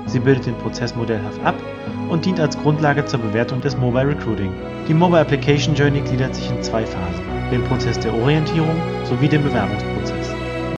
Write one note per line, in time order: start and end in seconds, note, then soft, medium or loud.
0.00 0.21 B3 soft
0.06 3.64 G#1 soft
0.06 1.84 G#2 soft
0.06 3.64 G#3 soft
0.06 0.51 G#3 medium
0.06 1.39 B3 medium
0.06 3.64 B3 medium
0.06 1.43 B4 soft
0.06 3.64 G#5 medium
0.29 0.66 D#3 soft
0.52 0.88 G#3 soft
0.52 0.95 B3 medium
0.75 1.11 B3 soft
0.96 1.42 B3 soft
0.96 1.33 B4 soft
1.20 1.56 G#4 soft
1.41 1.87 C#4 medium
1.41 1.87 A#4 medium
1.41 1.78 B4 soft
1.41 1.87 C#5 medium
1.64 2.01 B3 soft
1.86 3.64 G#2 soft
1.86 2.33 G#3 medium
1.86 2.78 B3 medium
1.86 2.77 B4 medium
2.09 2.46 D#3 soft
2.31 2.69 G#3 soft
2.31 2.77 C#4 medium
2.55 2.91 B3 soft
2.77 3.68 B3 medium
2.77 3.68 D#4 medium
2.77 3.14 B4 soft
2.77 3.68 D#5 medium
2.99 3.36 G#4 soft
3.23 3.59 B4 soft
3.45 7.39 B2 medium
3.45 3.68 B3 soft
3.54 7.44 F#3 soft
3.59 7.49 F#4 soft
3.63 7.53 B4 soft
3.67 5.46 B1 medium
3.67 7.26 B1 medium
3.67 4.13 F#3 medium
3.67 7.10 F#3 medium
3.67 7.10 B3 medium
3.67 7.24 F#5 medium
3.90 4.27 F#2 soft
4.13 4.50 F#3 soft
4.13 4.58 A#4 medium
4.35 4.72 F#4 soft
4.57 5.50 G#3 medium
4.57 5.46 E4 medium
4.57 4.96 B4 soft
4.57 5.45 E5 medium
4.82 5.19 F#4 soft
5.05 5.41 B4 soft
5.28 5.64 F#4 soft
5.48 7.25 B1 medium
5.48 8.17 F#3 medium
5.48 6.83 D4 medium
5.48 6.84 D5 medium
5.73 6.08 F#2 soft
5.96 6.31 F#3 soft
6.17 6.53 F#4 soft
6.40 6.75 B4 medium
6.62 6.97 F#4 soft
6.82 7.28 E4 medium
6.82 7.19 B4 soft
6.82 7.28 E5 medium
7.06 7.42 F#4 soft
7.27 9.04 B1 medium
7.27 10.76 B1 medium
7.27 10.76 F#3 medium
7.27 10.76 B3 medium
7.27 8.18 F#4 medium
7.27 10.76 F#5 medium
7.27 8.17 F#5 medium
7.51 7.87 F#2 soft
7.72 8.09 F#3 medium
7.96 8.32 F#4 medium
8.18 8.62 G#3 medium
8.18 9.09 G#4 medium
8.18 8.54 B4 medium
8.18 9.09 G#5 medium
8.40 8.77 F#4 soft
8.63 9.07 F#3 medium
8.63 9.00 B4 soft
8.86 9.22 F#4 medium
9.08 10.76 B1 medium
9.08 9.98 F#3 medium
9.08 9.98 F#4 medium
9.08 10.00 F#5 medium
9.33 9.69 F#2 soft
9.56 9.91 F#3 medium
9.78 10.14 F#4 medium
9.98 10.44 G#3 medium
9.98 10.76 E4 medium
9.98 10.36 B4 medium
9.98 10.76 E5 medium
10.22 10.58 F#4 medium
10.43 10.76 F#3 medium
10.43 10.76 B4 medium
10.66 10.76 F#4 soft
10.70 10.76 D#3 medium